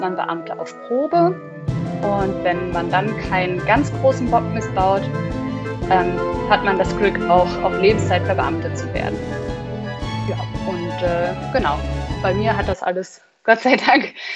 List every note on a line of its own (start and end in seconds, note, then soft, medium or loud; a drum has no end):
0.00 0.59 E3 medium
0.07 0.15 C#5 medium
0.07 0.63 E5 soft
0.07 0.59 E5 soft
0.25 0.33 B4 medium
0.44 0.60 A4 soft
0.60 1.13 B3 medium
0.60 0.68 B4 soft
0.60 1.15 D#5 soft
0.60 0.90 F#5 soft
0.78 0.98 C#5 soft
0.96 1.15 D#5 soft
1.13 1.30 E3 medium
1.13 1.50 G3 soft
1.13 1.31 E4 medium
1.13 1.50 B4 soft
1.13 1.50 D5 soft
1.13 1.33 E5 medium
1.31 1.49 D3 soft
1.31 1.48 D4 medium
1.31 1.50 D5 soft
1.50 1.67 D3 medium
1.50 1.58 D4 medium
1.50 1.57 D5 soft
1.67 2.13 C2 medium
1.67 2.16 C3 medium
1.67 1.85 E3 medium
1.67 1.84 E4 medium
1.67 1.85 E4 medium
1.67 1.83 C5 medium
1.67 2.68 C5 medium
1.67 1.83 E5 medium
1.67 1.86 E5 medium
1.67 concert bass drum medium
1.67 snare medium
1.67 crash soft
1.84 2.02 F3 medium
1.84 2.02 C4 soft
1.84 2.02 F4 medium
1.84 2.02 E5 soft
1.84 2.04 F5 medium
1.84 2.02 G5 soft
1.84 snare soft
2.01 2.18 E3 medium
2.01 2.20 E4 soft
2.01 2.19 E4 medium
2.01 2.08 G4 medium
2.01 2.20 C5 soft
2.01 2.09 C5 medium
2.01 2.19 E5 soft
2.01 2.20 E5 medium
2.01 snare soft
2.18 2.65 C2 medium
2.18 2.53 E3 medium
2.18 2.37 C4 medium
2.18 2.54 E4 medium
2.18 2.53 E5 medium
2.18 2.37 E5 medium
2.18 2.36 G5 medium
2.18 concert bass drum medium
2.18 snare medium
2.37 2.54 E4 soft
2.37 2.54 C5 soft
2.37 2.53 E5 soft
2.54 2.72 B2 medium
2.54 2.72 B3 medium
2.54 2.72 C4 soft
2.54 2.61 G4 medium
2.54 2.60 B4 medium
2.54 2.60 C5 medium
2.54 2.72 E5 soft
2.54 2.71 G5 medium
2.71 3.18 C2 medium
2.71 2.78 C3 medium
2.71 2.89 C4 medium
2.71 2.89 E4 medium
2.71 3.22 A4 medium
2.71 2.77 C5 medium
2.71 2.89 C5 medium
2.71 2.89 E5 medium
2.71 concert bass drum medium
2.71 snare medium
2.87 3.05 D3 medium
2.87 3.06 C4 medium
2.87 3.07 D4 medium
2.87 3.06 D5 medium
2.87 3.06 E5 soft
2.87 3.06 G5 medium
2.87 snare soft
3.05 3.21 E3 medium
3.05 3.22 E4 soft
3.05 3.24 E4 medium
3.05 3.12 G4 medium
3.05 3.12 C5 medium
3.05 3.22 C5 soft
3.05 3.22 E5 medium
3.05 3.22 E5 soft
3.05 snare soft
3.22 3.69 C2 medium
3.22 3.40 E3 medium
3.22 3.41 C4 medium
3.22 3.41 E4 medium
3.22 4.27 G4 medium
3.22 3.40 E5 medium
3.22 3.41 E5 medium
3.22 3.40 G5 medium
3.22 concert bass drum medium
3.22 snare medium
3.39 3.56 D3 medium
3.39 3.58 D4 medium
3.39 3.58 E4 medium
3.39 3.58 C5 soft
3.39 3.55 D5 medium
3.39 3.57 E5 soft
3.56 3.64 D3 medium
3.56 3.75 C4 medium
3.56 3.66 D4 medium
3.56 3.64 G4 medium
3.56 3.64 C5 medium
3.56 3.74 D5 medium
3.56 3.75 E5 medium
3.56 3.75 G5 medium
3.56 snare medium
3.74 4.21 A1 medium
3.74 3.81 E3 medium
3.74 3.91 A3 medium
3.74 3.93 E4 medium
3.74 3.92 C5 medium
3.74 3.80 E5 medium
3.74 3.91 C6 medium
3.74 concert bass drum medium
3.74 snare medium
3.92 4.09 F3 medium
3.92 4.10 C4 medium
3.92 4.10 F4 medium
3.92 4.10 A4 medium
3.92 4.09 F5 medium
3.92 4.10 A5 medium
3.92 snare soft
4.09 4.25 E3 medium
4.09 4.27 A3 medium
4.09 4.26 E4 medium
4.09 4.16 A4 medium
4.09 4.27 C5 medium
4.09 4.17 C5 medium
4.09 4.15 E5 medium
4.09 4.27 C6 soft
4.09 snare soft
4.26 4.73 A1 medium
4.26 4.61 E3 medium
4.26 4.44 C4 medium
4.26 4.61 E4 medium
4.26 4.44 A4 medium
4.26 4.78 A4 medium
4.26 4.64 E5 medium
4.26 4.44 A5 medium
4.26 concert bass drum medium
4.26 snare medium
4.44 4.60 A3 medium
4.44 4.60 C5 medium
4.44 4.60 C6 medium
4.61 4.78 B2 medium
4.61 4.71 B3 medium
4.61 4.78 C4 medium
4.61 4.78 A4 medium
4.61 4.67 A4 medium
4.61 4.80 B4 medium
4.61 4.67 C5 medium
4.61 4.79 A5 medium
4.78 5.24 A1 medium
4.78 4.96 C3 medium
4.78 4.96 A3 medium
4.78 4.97 C4 medium
4.78 5.30 C5 medium
4.78 4.96 C5 medium
4.78 4.95 C5 medium
4.78 4.95 C6 medium
4.78 concert bass drum medium
4.78 snare medium
4.95 5.13 D3 medium
4.95 5.13 C4 medium
4.95 5.14 D4 medium
4.95 5.13 A4 medium
4.95 5.13 D5 medium
4.95 5.13 A5 medium
4.95 snare medium
5.13 5.31 E3 medium
5.13 5.29 A3 medium
5.13 5.31 E4 medium
5.13 5.19 A4 medium
5.13 5.29 C5 medium
5.13 5.20 C5 medium
5.13 5.31 E5 medium
5.13 5.29 C6 medium
5.13 snare medium
5.30 5.76 A1 medium
5.30 5.48 C3 medium
5.30 5.48 C4 medium
5.30 5.48 A4 medium
5.30 5.48 C5 medium
5.30 5.37 E5 medium
5.30 5.47 A5 medium
5.30 concert bass drum medium
5.30 snare medium
5.48 5.65 A3 medium
5.48 5.65 C5 medium
5.48 5.65 D5 medium
5.48 5.65 C6 medium
5.63 5.83 C4 medium
5.63 5.71 A4 medium
5.63 5.82 A4 medium
5.63 5.70 C5 medium
5.63 5.71 C5 medium
5.63 5.82 A5 medium
5.63 snare medium
5.82 6.27 F1 medium
5.82 6.14 F3 loud
5.82 5.99 A3 medium
5.82 6.14 F4 loud
5.82 6.83 A4 medium
5.82 5.98 A4 medium
5.82 6.14 F5 loud
5.82 5.98 C6 medium
5.82 concert bass drum medium
5.82 snare medium
5.82 crash soft
5.98 6.17 C4 medium
5.98 6.17 C5 medium
5.98 6.16 A5 medium
5.98 snare medium
6.15 6.34 A3 medium
6.15 6.23 C4 medium
6.15 6.23 A4 medium
6.15 6.34 A4 medium
6.15 6.33 C5 loud
6.15 6.22 F5 medium
6.15 6.33 C6 medium
6.15 snare medium
6.32 6.79 F1 medium
6.32 6.67 B3 medium
6.32 6.51 C4 medium
6.32 6.67 B4 loud
6.32 6.51 C5 medium
6.32 6.50 A5 medium
6.32 6.67 B5 loud
6.32 concert bass drum medium
6.32 snare medium
6.50 6.67 A3 medium
6.50 6.67 A4 medium
6.50 6.66 C6 medium
6.66 6.85 A3 loud
6.66 6.85 C4 medium
6.66 6.85 A4 loud
6.66 6.74 A4 medium
6.66 6.85 C5 medium
6.66 6.75 F5 medium
6.66 6.84 A5 medium
6.66 6.88 A5 medium
6.83 7.31 F1 medium
6.83 7.87 F3 loud
6.83 7.03 A3 medium
6.83 7.88 F4 loud
6.83 7.03 A4 medium
6.83 6.92 D5 loud
6.83 7.88 F5 loud
6.83 7.02 C6 medium
6.83 concert bass drum medium
6.83 snare medium
7.01 7.20 C4 medium
7.01 7.09 C5 medium
7.01 7.20 C5 medium
7.01 7.19 A5 medium
7.01 snare medium
7.19 7.35 A3 medium
7.19 7.25 A4 medium
7.19 7.35 A4 medium
7.19 7.28 A4 medium
7.19 7.27 F5 medium
7.19 7.35 C6 medium
7.19 snare medium
7.35 7.82 F1 medium
7.35 7.54 C4 medium
7.35 7.54 C5 medium
7.35 7.54 D5 loud
7.35 7.53 A5 medium
7.35 concert bass drum medium
7.35 snare medium
7.52 7.71 A3 medium
7.52 7.71 A4 medium
7.52 7.71 C5 medium
7.52 7.71 C6 medium
7.70 7.88 C4 medium
7.70 7.78 A4 medium
7.70 7.89 A4 medium
7.70 7.88 C5 medium
7.70 7.78 F5 medium
7.70 7.89 A5 medium
7.70 snare medium
7.86 8.35 G1 medium
7.86 8.38 G2 medium
7.86 8.06 E3 loud
7.86 8.04 D4 medium
7.86 8.06 E4 loud
7.86 8.04 G4 medium
7.86 8.04 B4 medium
7.86 8.40 B4 medium
7.86 8.07 E5 loud
7.86 concert bass drum medium
7.86 snare medium
8.05 8.23 D3 medium
8.05 8.23 B3 medium
8.05 8.23 D4 loud
8.05 8.23 B4 medium
8.05 8.25 D5 medium
8.05 8.24 D5 medium
8.05 snare medium
8.23 8.41 F3 medium
8.23 8.41 D4 medium
8.23 8.41 F4 loud
8.23 8.41 G4 medium
8.23 8.30 B4 medium
8.23 8.42 B4 medium
8.23 8.43 F5 medium
8.23 8.30 G5 medium
8.23 snare medium
8.41 8.88 G1 medium
8.41 8.59 E3 medium
8.41 8.59 B3 medium
8.41 8.59 E4 medium
8.41 8.95 G4 medium
8.41 8.59 B4 medium
8.41 8.59 D5 medium
8.41 8.61 E5 medium
8.41 concert bass drum medium
8.41 snare medium
8.59 8.77 D3 medium
8.59 8.76 D4 medium
8.59 8.77 D4 medium
8.59 8.75 G4 medium
8.59 8.75 B4 medium
8.59 8.76 D5 medium
8.75 8.94 C3 medium
8.75 8.95 B3 medium
8.75 8.94 C4 medium
8.75 8.83 B4 medium
8.75 8.95 B4 medium
8.75 8.83 C5 medium
8.75 8.94 D5 medium
8.75 8.84 G5 medium
8.94 9.42 E1 medium
8.94 9.83 B2 medium
8.94 9.12 G#3 medium
8.94 9.84 B3 medium
8.94 9.44 G#4 medium
8.94 9.12 G#4 medium
8.94 9.83 B4 medium
8.94 9.12 E5 medium
8.94 concert bass drum medium
8.94 snare medium
9.14 9.31 B3 medium
9.14 9.31 B4 medium
9.14 9.31 D5 medium
9.30 9.48 G#3 soft
9.30 9.49 G#4 soft
9.30 9.37 D5 medium
9.30 9.49 E5 soft
9.30 9.37 G#5 medium
9.48 9.96 E1 medium
9.48 9.66 B3 medium
9.48 9.65 G#4 medium
9.48 9.66 B4 medium
9.48 9.66 D5 soft
9.48 9.55 E5 medium
9.48 9.56 G#5 medium
9.48 concert bass drum medium
9.48 snare medium
9.65 9.83 G#3 soft
9.65 9.82 G#4 soft
9.65 9.84 A4 medium
9.65 9.84 D5 medium
9.65 9.83 E5 soft
9.65 9.84 F#5 medium
9.83 10.02 B3 soft
9.83 10.01 G#4 medium
9.83 10.02 B4 soft
9.83 10.02 D5 medium
9.83 9.92 D5 medium
9.83 9.90 G#5 medium
9.83 9.92 G#5 medium
9.83 10.02 B5 medium
10.02 10.48 A1 medium
10.02 10.48 A2 medium
10.02 10.36 A5 medium
10.02 10.36 C#6 medium
10.02 concert bass drum medium
10.02 snare medium
10.02 crash medium
10.36 10.43 G#5 medium
10.36 10.44 B5 medium
10.53 11.00 A1 medium
10.53 11.00 A2 medium
10.53 11.03 C#5 medium
10.53 10.70 E5 medium
10.53 10.71 A5 medium
10.53 concert bass drum medium
10.53 snare medium
10.70 10.88 G#5 medium
10.70 10.89 B5 medium
10.88 11.06 F#5 medium
10.88 11.05 A5 medium
10.88 snare soft
11.04 11.52 C#2 medium
11.04 11.52 C#3 medium
11.04 11.22 E5 medium
11.04 11.58 E5 medium
11.04 11.12 G#5 medium
11.04 concert bass drum medium
11.04 snare medium
11.22 11.30 E5 medium
11.22 11.40 G#5 medium
11.22 snare medium
11.39 11.47 D#5 medium
11.39 11.57 F#5 medium
11.39 snare medium
11.56 12.04 C#2 medium
11.56 12.03 C#3 medium
11.56 12.09 C#5 medium
11.56 11.74 D#5 medium
11.56 11.75 F#5 loud
11.56 concert bass drum medium
11.56 snare medium
11.75 11.92 C#5 medium
11.75 11.93 E5 medium
11.92 12.09 F#5 medium
11.92 12.10 A5 medium
12.09 12.56 E1 medium
12.09 12.56 E2 medium
12.09 12.60 G#4 medium
12.09 12.43 G#5 medium
12.09 12.44 B5 medium
12.09 concert bass drum medium
12.09 snare medium
12.44 12.62 F#5 medium
12.44 12.61 A5 medium
12.61 12.74 E1 medium
12.61 12.74 E2 medium
12.61 12.74 B4 medium
12.61 12.74 E5 medium
12.61 12.74 G#5 loud
12.61 concert bass drum medium
12.61 snare medium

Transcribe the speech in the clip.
man Beamter auf Probe. Und wenn man dann keinen ganz großen Bock missbaut, ähm, hat man das Glück, auch auf Lebenszeit verbeamtet zu werden. Ja, und äh, genau, bei mir hat das alles Gott sei Dank